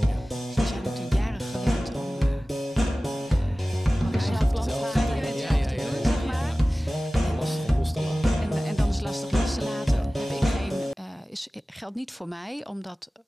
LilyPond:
<<
  \new Staff \with { instrumentName = "Picked electric bass" } { \clef bass \time 4/4 \key cis \dorian \tempo 4 = 110 b,,8 b,8 b,,8 b,8 b,,8 b,16 b,16 b,,8 cis8~ | cis8 cis8 cis,8 cis8 fis,,8 fis,16 fis,16 fis,,8 fis,8 | cis,8 cis8 cis,8 cis8 cis,8 cis16 cis16 cis,8 dis,8~ | dis,8 dis8 dis,8 dis8 dis,8 dis16 dis16 dis,8 dis8 |
cis,8 cis8 cis,8 cis8 cis,8 cis16 cis16 cis,8 cis8 | }
  \new DrumStaff \with { instrumentName = "Drums" } \drummode { \time 4/4 <hh bd>8 hho8 <hh bd sn>8 hho8 <hh bd>8 hho8 <hh bd sn>8 hho8 | <hh bd>8 hho8 <hh bd sn>8 hho8 <hh bd>8 hho8 <bd sn>16 tommh16 toml16 tomfh16 | <hh bd>8 hho8 <hh bd sn>8 hho8 <hh bd>8 hho8 <hh bd sn>8 hho8 | <hh bd>8 hho8 <hh bd sn>8 hho8 <hh bd>8 hho8 <hh bd sn>8 hho8 |
<hh bd>8 hho8 <hh bd sn>8 hho8 <hh bd>8 hho8 <hh bd sn>8 hho8 | }
>>